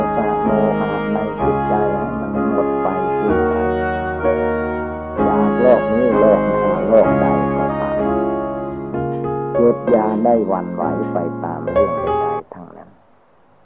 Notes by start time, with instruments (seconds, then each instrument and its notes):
Already playing: grand piano G#1 G#2 G#3 C#4 D#4 G#4, horn section G#3 C#4 D#4 G#4
0.43 grand piano G#1 G#2 G#3 C4 D#4, horn section D#3 A#3 D#4 A#4
0.48 grand piano G#4
1.38 grand piano C#2 C#3 G#3 C#4 F4 G4, horn section G#3 C#4 F4 G#4
1.48 grand piano G#4
2.33 horn section G#3 C#4 F4 G#4, grand piano G#3 C#4 F4 G#4
3.27 grand piano D#2 D#3 A#3 D#4 F#4 A#4, horn section F#3 A#3 D#4 F#4
4.21 horn section A#3 D#4 F#4 A#4, grand piano A#3 D#4 F#4
4.25 grand piano C#5
5.16 grand piano G#1 G#2 G#3 C#4 F4 G#4, horn section C#4 F4 G#4 C#5
6.10 grand piano G#1 G#2 C4 D#4 F#4, horn section C4 D#4 F#4 C5
6.14 grand piano G#4
6.72 horn section C#4 F4 G#4 C#5
7.04 grand piano C#2 C#3 G#3 C#4 E4 G#4
7.11 grand piano F4
7.69 horn section D#4 D#5
7.97 grand piano G#3 C#4 E4 G#4, horn section C#4 F4 G#4 C#5
8.05 grand piano F4
8.93 grand piano C#3 A#3 F4
9.24 grand piano G#4
9.55 grand piano C#5
9.86 grand piano F3 A3 D#4 C5
10.81 grand piano A#2 G#3 C#4
11.67 grand piano C5
11.76 grand piano C#5
11.97 grand piano G4
12.07 grand piano G#4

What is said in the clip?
สะโมหะในจิตใจให้มันหมดไปสิ้นไปจากโลกนี้โลกหน้าโลกใดก็ตามเจ็บยาได้วันไหวไปตามเรื่องใด ๆ ทั้งนั้น